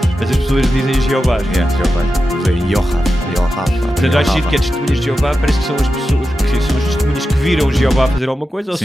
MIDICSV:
0, 0, Header, 1, 7, 480
1, 0, Start_track
1, 0, Key_signature, -4, "minor"
1, 0, Tempo, 606061
1, 983, Time_signature, 4, 2, 24, 8
1, 6482, End_track
2, 0, Start_track
2, 0, Title_t, "Soft synth lead"
2, 0, Program_c, 0, 80
2, 0, Note_on_c, 0, 68, 105
2, 503, Note_on_c, 0, 67, 103
2, 515, Note_off_c, 0, 68, 0
2, 1127, Note_off_c, 0, 67, 0
2, 1224, Note_on_c, 0, 65, 109
2, 2807, Note_off_c, 0, 65, 0
2, 2904, Note_on_c, 0, 65, 108
2, 3527, Note_off_c, 0, 65, 0
2, 3625, Note_on_c, 0, 65, 102
2, 4248, Note_off_c, 0, 65, 0
2, 4344, Note_on_c, 0, 67, 104
2, 5064, Note_on_c, 0, 68, 105
2, 5076, Note_off_c, 0, 67, 0
2, 6482, Note_off_c, 0, 68, 0
2, 6482, End_track
3, 0, Start_track
3, 0, Title_t, "Clean electric guitar"
3, 0, Program_c, 1, 27
3, 23, Note_on_c, 1, 53, 104
3, 83, Note_off_c, 1, 53, 0
3, 264, Note_on_c, 1, 53, 77
3, 299, Note_off_c, 1, 53, 0
3, 503, Note_on_c, 1, 60, 108
3, 563, Note_off_c, 1, 60, 0
3, 622, Note_on_c, 1, 60, 96
3, 658, Note_off_c, 1, 60, 0
3, 863, Note_on_c, 1, 65, 76
3, 923, Note_off_c, 1, 65, 0
3, 983, Note_on_c, 1, 53, 104
3, 1043, Note_off_c, 1, 53, 0
3, 1224, Note_on_c, 1, 53, 81
3, 1259, Note_off_c, 1, 53, 0
3, 1463, Note_on_c, 1, 60, 102
3, 1523, Note_off_c, 1, 60, 0
3, 1584, Note_on_c, 1, 60, 104
3, 1619, Note_off_c, 1, 60, 0
3, 1824, Note_on_c, 1, 65, 77
3, 1883, Note_off_c, 1, 65, 0
3, 1943, Note_on_c, 1, 53, 107
3, 2003, Note_off_c, 1, 53, 0
3, 2182, Note_on_c, 1, 53, 78
3, 2218, Note_off_c, 1, 53, 0
3, 2423, Note_on_c, 1, 60, 103
3, 2483, Note_off_c, 1, 60, 0
3, 2542, Note_on_c, 1, 60, 100
3, 2578, Note_off_c, 1, 60, 0
3, 2781, Note_on_c, 1, 65, 78
3, 2842, Note_off_c, 1, 65, 0
3, 2901, Note_on_c, 1, 58, 108
3, 2962, Note_off_c, 1, 58, 0
3, 3142, Note_on_c, 1, 58, 80
3, 3178, Note_off_c, 1, 58, 0
3, 3382, Note_on_c, 1, 65, 107
3, 3442, Note_off_c, 1, 65, 0
3, 3503, Note_on_c, 1, 65, 102
3, 3539, Note_off_c, 1, 65, 0
3, 3742, Note_on_c, 1, 70, 78
3, 3802, Note_off_c, 1, 70, 0
3, 3863, Note_on_c, 1, 58, 110
3, 3923, Note_off_c, 1, 58, 0
3, 4103, Note_on_c, 1, 58, 73
3, 4139, Note_off_c, 1, 58, 0
3, 4342, Note_on_c, 1, 65, 104
3, 4402, Note_off_c, 1, 65, 0
3, 4462, Note_on_c, 1, 65, 99
3, 4498, Note_off_c, 1, 65, 0
3, 4702, Note_on_c, 1, 70, 80
3, 4762, Note_off_c, 1, 70, 0
3, 4823, Note_on_c, 1, 49, 101
3, 4883, Note_off_c, 1, 49, 0
3, 5063, Note_on_c, 1, 49, 80
3, 5099, Note_off_c, 1, 49, 0
3, 5302, Note_on_c, 1, 56, 103
3, 5362, Note_off_c, 1, 56, 0
3, 5421, Note_on_c, 1, 56, 98
3, 5458, Note_off_c, 1, 56, 0
3, 5661, Note_on_c, 1, 61, 81
3, 5722, Note_off_c, 1, 61, 0
3, 5781, Note_on_c, 1, 49, 105
3, 5842, Note_off_c, 1, 49, 0
3, 6020, Note_on_c, 1, 49, 97
3, 6081, Note_off_c, 1, 49, 0
3, 6262, Note_on_c, 1, 49, 85
3, 6323, Note_off_c, 1, 49, 0
3, 6382, Note_on_c, 1, 49, 74
3, 6419, Note_off_c, 1, 49, 0
3, 6482, End_track
4, 0, Start_track
4, 0, Title_t, "Synth arpeggio sound"
4, 0, Program_c, 2, 84
4, 22, Note_on_c, 2, 53, 84
4, 64, Note_off_c, 2, 53, 0
4, 144, Note_on_c, 2, 56, 79
4, 185, Note_off_c, 2, 56, 0
4, 264, Note_on_c, 2, 60, 101
4, 333, Note_off_c, 2, 60, 0
4, 384, Note_on_c, 2, 65, 77
4, 453, Note_off_c, 2, 65, 0
4, 503, Note_on_c, 2, 53, 87
4, 544, Note_off_c, 2, 53, 0
4, 622, Note_on_c, 2, 56, 79
4, 664, Note_off_c, 2, 56, 0
4, 742, Note_on_c, 2, 60, 98
4, 812, Note_off_c, 2, 60, 0
4, 863, Note_on_c, 2, 65, 78
4, 932, Note_off_c, 2, 65, 0
4, 983, Note_on_c, 2, 53, 81
4, 1025, Note_off_c, 2, 53, 0
4, 1103, Note_on_c, 2, 56, 80
4, 1145, Note_off_c, 2, 56, 0
4, 1223, Note_on_c, 2, 60, 104
4, 1292, Note_off_c, 2, 60, 0
4, 1343, Note_on_c, 2, 65, 79
4, 1412, Note_off_c, 2, 65, 0
4, 1463, Note_on_c, 2, 53, 85
4, 1504, Note_off_c, 2, 53, 0
4, 1583, Note_on_c, 2, 56, 82
4, 1624, Note_off_c, 2, 56, 0
4, 1703, Note_on_c, 2, 60, 102
4, 1772, Note_off_c, 2, 60, 0
4, 1823, Note_on_c, 2, 65, 79
4, 1893, Note_off_c, 2, 65, 0
4, 1943, Note_on_c, 2, 53, 83
4, 1985, Note_off_c, 2, 53, 0
4, 2064, Note_on_c, 2, 56, 74
4, 2105, Note_off_c, 2, 56, 0
4, 2182, Note_on_c, 2, 60, 101
4, 2252, Note_off_c, 2, 60, 0
4, 2303, Note_on_c, 2, 65, 79
4, 2372, Note_off_c, 2, 65, 0
4, 2423, Note_on_c, 2, 53, 85
4, 2465, Note_off_c, 2, 53, 0
4, 2543, Note_on_c, 2, 56, 75
4, 2585, Note_off_c, 2, 56, 0
4, 2663, Note_on_c, 2, 60, 99
4, 2732, Note_off_c, 2, 60, 0
4, 2783, Note_on_c, 2, 65, 82
4, 2852, Note_off_c, 2, 65, 0
4, 2902, Note_on_c, 2, 53, 87
4, 2944, Note_off_c, 2, 53, 0
4, 3023, Note_on_c, 2, 58, 78
4, 3065, Note_off_c, 2, 58, 0
4, 3144, Note_on_c, 2, 60, 105
4, 3213, Note_off_c, 2, 60, 0
4, 3263, Note_on_c, 2, 61, 82
4, 3333, Note_off_c, 2, 61, 0
4, 3384, Note_on_c, 2, 53, 86
4, 3425, Note_off_c, 2, 53, 0
4, 3503, Note_on_c, 2, 58, 80
4, 3545, Note_off_c, 2, 58, 0
4, 3623, Note_on_c, 2, 60, 105
4, 3693, Note_off_c, 2, 60, 0
4, 3743, Note_on_c, 2, 61, 82
4, 3813, Note_off_c, 2, 61, 0
4, 3864, Note_on_c, 2, 53, 88
4, 3905, Note_off_c, 2, 53, 0
4, 3985, Note_on_c, 2, 58, 81
4, 4025, Note_off_c, 2, 58, 0
4, 4104, Note_on_c, 2, 60, 102
4, 4173, Note_off_c, 2, 60, 0
4, 4223, Note_on_c, 2, 61, 77
4, 4293, Note_off_c, 2, 61, 0
4, 4343, Note_on_c, 2, 53, 85
4, 4385, Note_off_c, 2, 53, 0
4, 4463, Note_on_c, 2, 58, 76
4, 4504, Note_off_c, 2, 58, 0
4, 4583, Note_on_c, 2, 60, 103
4, 4653, Note_off_c, 2, 60, 0
4, 4703, Note_on_c, 2, 61, 79
4, 4772, Note_off_c, 2, 61, 0
4, 4821, Note_on_c, 2, 51, 81
4, 4864, Note_off_c, 2, 51, 0
4, 4943, Note_on_c, 2, 53, 76
4, 4985, Note_off_c, 2, 53, 0
4, 5062, Note_on_c, 2, 56, 105
4, 5132, Note_off_c, 2, 56, 0
4, 5182, Note_on_c, 2, 61, 83
4, 5252, Note_off_c, 2, 61, 0
4, 5302, Note_on_c, 2, 51, 86
4, 5344, Note_off_c, 2, 51, 0
4, 5424, Note_on_c, 2, 53, 81
4, 5465, Note_off_c, 2, 53, 0
4, 5543, Note_on_c, 2, 56, 105
4, 5612, Note_off_c, 2, 56, 0
4, 5663, Note_on_c, 2, 61, 78
4, 5732, Note_off_c, 2, 61, 0
4, 5784, Note_on_c, 2, 51, 86
4, 5825, Note_off_c, 2, 51, 0
4, 5904, Note_on_c, 2, 53, 81
4, 5945, Note_off_c, 2, 53, 0
4, 6023, Note_on_c, 2, 56, 100
4, 6093, Note_off_c, 2, 56, 0
4, 6145, Note_on_c, 2, 61, 80
4, 6213, Note_off_c, 2, 61, 0
4, 6265, Note_on_c, 2, 51, 87
4, 6306, Note_off_c, 2, 51, 0
4, 6384, Note_on_c, 2, 53, 80
4, 6425, Note_off_c, 2, 53, 0
4, 6482, End_track
5, 0, Start_track
5, 0, Title_t, "Analog synth pad"
5, 0, Program_c, 3, 89
5, 0, Note_on_c, 3, 48, 87
5, 0, Note_on_c, 3, 53, 78
5, 0, Note_on_c, 3, 56, 81
5, 0, Note_on_c, 3, 65, 95
5, 2872, Note_off_c, 3, 48, 0
5, 2872, Note_off_c, 3, 53, 0
5, 2872, Note_off_c, 3, 56, 0
5, 2904, Note_on_c, 3, 49, 87
5, 2904, Note_on_c, 3, 58, 76
5, 2904, Note_on_c, 3, 60, 82
5, 4804, Note_off_c, 3, 49, 0
5, 4804, Note_off_c, 3, 58, 0
5, 4804, Note_off_c, 3, 60, 0
5, 4825, Note_on_c, 3, 56, 78
5, 4825, Note_on_c, 3, 61, 76
5, 4826, Note_on_c, 3, 51, 86
5, 6482, Note_off_c, 3, 51, 0
5, 6482, Note_off_c, 3, 56, 0
5, 6482, Note_off_c, 3, 61, 0
5, 6482, Note_off_c, 3, 65, 0
5, 6482, End_track
6, 0, Start_track
6, 0, Title_t, "Analog synth bass"
6, 0, Program_c, 4, 38
6, 23, Note_on_c, 4, 41, 96
6, 235, Note_off_c, 4, 41, 0
6, 263, Note_on_c, 4, 29, 86
6, 369, Note_off_c, 4, 29, 0
6, 382, Note_on_c, 4, 29, 90
6, 488, Note_off_c, 4, 29, 0
6, 502, Note_on_c, 4, 29, 102
6, 608, Note_off_c, 4, 29, 0
6, 742, Note_on_c, 4, 29, 91
6, 848, Note_off_c, 4, 29, 0
6, 983, Note_on_c, 4, 29, 97
6, 1194, Note_off_c, 4, 29, 0
6, 1223, Note_on_c, 4, 36, 91
6, 1435, Note_off_c, 4, 36, 0
6, 1463, Note_on_c, 4, 29, 102
6, 1675, Note_off_c, 4, 29, 0
6, 1704, Note_on_c, 4, 29, 99
6, 1809, Note_off_c, 4, 29, 0
6, 1943, Note_on_c, 4, 41, 91
6, 2154, Note_off_c, 4, 41, 0
6, 2183, Note_on_c, 4, 29, 86
6, 2288, Note_off_c, 4, 29, 0
6, 2303, Note_on_c, 4, 29, 85
6, 2408, Note_off_c, 4, 29, 0
6, 2422, Note_on_c, 4, 29, 101
6, 2528, Note_off_c, 4, 29, 0
6, 2663, Note_on_c, 4, 29, 89
6, 2768, Note_off_c, 4, 29, 0
6, 2902, Note_on_c, 4, 34, 96
6, 3114, Note_off_c, 4, 34, 0
6, 3143, Note_on_c, 4, 41, 88
6, 3354, Note_off_c, 4, 41, 0
6, 3382, Note_on_c, 4, 34, 103
6, 3594, Note_off_c, 4, 34, 0
6, 3622, Note_on_c, 4, 34, 97
6, 3728, Note_off_c, 4, 34, 0
6, 3863, Note_on_c, 4, 46, 94
6, 4074, Note_off_c, 4, 46, 0
6, 4103, Note_on_c, 4, 34, 84
6, 4209, Note_off_c, 4, 34, 0
6, 4223, Note_on_c, 4, 34, 88
6, 4329, Note_off_c, 4, 34, 0
6, 4342, Note_on_c, 4, 34, 104
6, 4448, Note_off_c, 4, 34, 0
6, 4583, Note_on_c, 4, 34, 93
6, 4688, Note_off_c, 4, 34, 0
6, 4823, Note_on_c, 4, 37, 103
6, 5035, Note_off_c, 4, 37, 0
6, 5064, Note_on_c, 4, 32, 89
6, 5275, Note_off_c, 4, 32, 0
6, 5303, Note_on_c, 4, 37, 98
6, 5514, Note_off_c, 4, 37, 0
6, 5542, Note_on_c, 4, 37, 94
6, 5648, Note_off_c, 4, 37, 0
6, 5783, Note_on_c, 4, 37, 103
6, 5994, Note_off_c, 4, 37, 0
6, 6023, Note_on_c, 4, 37, 82
6, 6129, Note_off_c, 4, 37, 0
6, 6146, Note_on_c, 4, 37, 107
6, 6250, Note_off_c, 4, 37, 0
6, 6265, Note_on_c, 4, 32, 105
6, 6475, Note_off_c, 4, 32, 0
6, 6482, End_track
7, 0, Start_track
7, 0, Title_t, "Drums"
7, 22, Note_on_c, 9, 42, 92
7, 22, Note_on_c, 9, 82, 37
7, 23, Note_on_c, 9, 36, 124
7, 102, Note_off_c, 9, 36, 0
7, 102, Note_off_c, 9, 42, 0
7, 102, Note_off_c, 9, 82, 0
7, 142, Note_on_c, 9, 82, 18
7, 222, Note_off_c, 9, 82, 0
7, 262, Note_on_c, 9, 42, 63
7, 262, Note_on_c, 9, 82, 66
7, 263, Note_on_c, 9, 36, 104
7, 341, Note_off_c, 9, 42, 0
7, 341, Note_off_c, 9, 82, 0
7, 342, Note_off_c, 9, 36, 0
7, 382, Note_on_c, 9, 82, 29
7, 461, Note_off_c, 9, 82, 0
7, 502, Note_on_c, 9, 38, 119
7, 502, Note_on_c, 9, 42, 91
7, 502, Note_on_c, 9, 82, 39
7, 582, Note_off_c, 9, 38, 0
7, 582, Note_off_c, 9, 42, 0
7, 582, Note_off_c, 9, 82, 0
7, 622, Note_on_c, 9, 82, 20
7, 701, Note_off_c, 9, 82, 0
7, 742, Note_on_c, 9, 42, 67
7, 742, Note_on_c, 9, 82, 69
7, 821, Note_off_c, 9, 42, 0
7, 821, Note_off_c, 9, 82, 0
7, 862, Note_on_c, 9, 82, 28
7, 941, Note_off_c, 9, 82, 0
7, 983, Note_on_c, 9, 36, 118
7, 983, Note_on_c, 9, 42, 83
7, 983, Note_on_c, 9, 82, 37
7, 1062, Note_off_c, 9, 36, 0
7, 1062, Note_off_c, 9, 42, 0
7, 1062, Note_off_c, 9, 82, 0
7, 1102, Note_on_c, 9, 82, 20
7, 1182, Note_off_c, 9, 82, 0
7, 1222, Note_on_c, 9, 42, 62
7, 1222, Note_on_c, 9, 82, 72
7, 1301, Note_off_c, 9, 42, 0
7, 1301, Note_off_c, 9, 82, 0
7, 1342, Note_on_c, 9, 82, 30
7, 1422, Note_off_c, 9, 82, 0
7, 1462, Note_on_c, 9, 38, 115
7, 1462, Note_on_c, 9, 42, 89
7, 1462, Note_on_c, 9, 82, 38
7, 1541, Note_off_c, 9, 38, 0
7, 1541, Note_off_c, 9, 42, 0
7, 1541, Note_off_c, 9, 82, 0
7, 1582, Note_on_c, 9, 82, 19
7, 1661, Note_off_c, 9, 82, 0
7, 1702, Note_on_c, 9, 42, 65
7, 1702, Note_on_c, 9, 82, 72
7, 1781, Note_off_c, 9, 42, 0
7, 1781, Note_off_c, 9, 82, 0
7, 1821, Note_on_c, 9, 82, 30
7, 1901, Note_off_c, 9, 82, 0
7, 1941, Note_on_c, 9, 42, 86
7, 1941, Note_on_c, 9, 82, 39
7, 1943, Note_on_c, 9, 36, 114
7, 2021, Note_off_c, 9, 42, 0
7, 2021, Note_off_c, 9, 82, 0
7, 2022, Note_off_c, 9, 36, 0
7, 2062, Note_on_c, 9, 82, 19
7, 2141, Note_off_c, 9, 82, 0
7, 2183, Note_on_c, 9, 36, 59
7, 2183, Note_on_c, 9, 42, 65
7, 2183, Note_on_c, 9, 82, 71
7, 2262, Note_off_c, 9, 36, 0
7, 2262, Note_off_c, 9, 42, 0
7, 2262, Note_off_c, 9, 82, 0
7, 2303, Note_on_c, 9, 82, 31
7, 2382, Note_off_c, 9, 82, 0
7, 2422, Note_on_c, 9, 38, 116
7, 2422, Note_on_c, 9, 42, 94
7, 2422, Note_on_c, 9, 82, 39
7, 2502, Note_off_c, 9, 38, 0
7, 2502, Note_off_c, 9, 42, 0
7, 2502, Note_off_c, 9, 82, 0
7, 2543, Note_on_c, 9, 82, 20
7, 2622, Note_off_c, 9, 82, 0
7, 2663, Note_on_c, 9, 42, 66
7, 2663, Note_on_c, 9, 82, 74
7, 2742, Note_off_c, 9, 42, 0
7, 2742, Note_off_c, 9, 82, 0
7, 2783, Note_on_c, 9, 82, 30
7, 2862, Note_off_c, 9, 82, 0
7, 2903, Note_on_c, 9, 36, 113
7, 2903, Note_on_c, 9, 42, 89
7, 2903, Note_on_c, 9, 82, 41
7, 2982, Note_off_c, 9, 36, 0
7, 2982, Note_off_c, 9, 42, 0
7, 2982, Note_off_c, 9, 82, 0
7, 3024, Note_on_c, 9, 82, 20
7, 3104, Note_off_c, 9, 82, 0
7, 3144, Note_on_c, 9, 42, 67
7, 3144, Note_on_c, 9, 82, 74
7, 3223, Note_off_c, 9, 42, 0
7, 3223, Note_off_c, 9, 82, 0
7, 3264, Note_on_c, 9, 82, 29
7, 3343, Note_off_c, 9, 82, 0
7, 3383, Note_on_c, 9, 38, 118
7, 3383, Note_on_c, 9, 42, 92
7, 3383, Note_on_c, 9, 82, 41
7, 3462, Note_off_c, 9, 38, 0
7, 3462, Note_off_c, 9, 42, 0
7, 3462, Note_off_c, 9, 82, 0
7, 3503, Note_on_c, 9, 82, 19
7, 3582, Note_off_c, 9, 82, 0
7, 3622, Note_on_c, 9, 42, 66
7, 3622, Note_on_c, 9, 82, 71
7, 3623, Note_on_c, 9, 36, 56
7, 3702, Note_off_c, 9, 36, 0
7, 3702, Note_off_c, 9, 42, 0
7, 3702, Note_off_c, 9, 82, 0
7, 3742, Note_on_c, 9, 82, 31
7, 3821, Note_off_c, 9, 82, 0
7, 3862, Note_on_c, 9, 42, 92
7, 3862, Note_on_c, 9, 82, 42
7, 3863, Note_on_c, 9, 36, 112
7, 3941, Note_off_c, 9, 42, 0
7, 3941, Note_off_c, 9, 82, 0
7, 3942, Note_off_c, 9, 36, 0
7, 3982, Note_on_c, 9, 82, 20
7, 4061, Note_off_c, 9, 82, 0
7, 4101, Note_on_c, 9, 42, 67
7, 4101, Note_on_c, 9, 82, 74
7, 4103, Note_on_c, 9, 36, 95
7, 4180, Note_off_c, 9, 42, 0
7, 4180, Note_off_c, 9, 82, 0
7, 4182, Note_off_c, 9, 36, 0
7, 4221, Note_on_c, 9, 82, 31
7, 4300, Note_off_c, 9, 82, 0
7, 4341, Note_on_c, 9, 38, 113
7, 4341, Note_on_c, 9, 42, 90
7, 4341, Note_on_c, 9, 82, 39
7, 4420, Note_off_c, 9, 38, 0
7, 4420, Note_off_c, 9, 42, 0
7, 4420, Note_off_c, 9, 82, 0
7, 4461, Note_on_c, 9, 82, 21
7, 4540, Note_off_c, 9, 82, 0
7, 4581, Note_on_c, 9, 42, 69
7, 4581, Note_on_c, 9, 82, 77
7, 4661, Note_off_c, 9, 42, 0
7, 4661, Note_off_c, 9, 82, 0
7, 4702, Note_on_c, 9, 82, 31
7, 4781, Note_off_c, 9, 82, 0
7, 4822, Note_on_c, 9, 42, 90
7, 4822, Note_on_c, 9, 82, 41
7, 4823, Note_on_c, 9, 36, 115
7, 4901, Note_off_c, 9, 42, 0
7, 4901, Note_off_c, 9, 82, 0
7, 4902, Note_off_c, 9, 36, 0
7, 4942, Note_on_c, 9, 82, 21
7, 5021, Note_off_c, 9, 82, 0
7, 5062, Note_on_c, 9, 42, 70
7, 5062, Note_on_c, 9, 82, 74
7, 5141, Note_off_c, 9, 42, 0
7, 5141, Note_off_c, 9, 82, 0
7, 5183, Note_on_c, 9, 82, 31
7, 5262, Note_off_c, 9, 82, 0
7, 5303, Note_on_c, 9, 38, 111
7, 5303, Note_on_c, 9, 42, 95
7, 5303, Note_on_c, 9, 82, 43
7, 5382, Note_off_c, 9, 38, 0
7, 5382, Note_off_c, 9, 42, 0
7, 5382, Note_off_c, 9, 82, 0
7, 5423, Note_on_c, 9, 82, 21
7, 5502, Note_off_c, 9, 82, 0
7, 5543, Note_on_c, 9, 42, 69
7, 5543, Note_on_c, 9, 82, 75
7, 5622, Note_off_c, 9, 42, 0
7, 5622, Note_off_c, 9, 82, 0
7, 5664, Note_on_c, 9, 82, 31
7, 5743, Note_off_c, 9, 82, 0
7, 5783, Note_on_c, 9, 36, 118
7, 5783, Note_on_c, 9, 42, 95
7, 5783, Note_on_c, 9, 82, 42
7, 5862, Note_off_c, 9, 36, 0
7, 5863, Note_off_c, 9, 42, 0
7, 5863, Note_off_c, 9, 82, 0
7, 5903, Note_on_c, 9, 82, 21
7, 5982, Note_off_c, 9, 82, 0
7, 6023, Note_on_c, 9, 36, 58
7, 6023, Note_on_c, 9, 42, 68
7, 6023, Note_on_c, 9, 82, 73
7, 6102, Note_off_c, 9, 36, 0
7, 6102, Note_off_c, 9, 42, 0
7, 6102, Note_off_c, 9, 82, 0
7, 6143, Note_on_c, 9, 38, 36
7, 6143, Note_on_c, 9, 82, 33
7, 6222, Note_off_c, 9, 38, 0
7, 6222, Note_off_c, 9, 82, 0
7, 6262, Note_on_c, 9, 38, 114
7, 6262, Note_on_c, 9, 42, 93
7, 6262, Note_on_c, 9, 82, 44
7, 6341, Note_off_c, 9, 38, 0
7, 6341, Note_off_c, 9, 42, 0
7, 6341, Note_off_c, 9, 82, 0
7, 6382, Note_on_c, 9, 82, 22
7, 6461, Note_off_c, 9, 82, 0
7, 6482, End_track
0, 0, End_of_file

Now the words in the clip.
Mas as pessoas dizem Jeovás. Yeah, Jeovás, yeah. usei Yohaf. Yohaf. Portanto, acho que é testemunhas de Jeová, parece que são as pessoas que são as testemunhas que viram Jeová fazer alguma coisa ou Sim.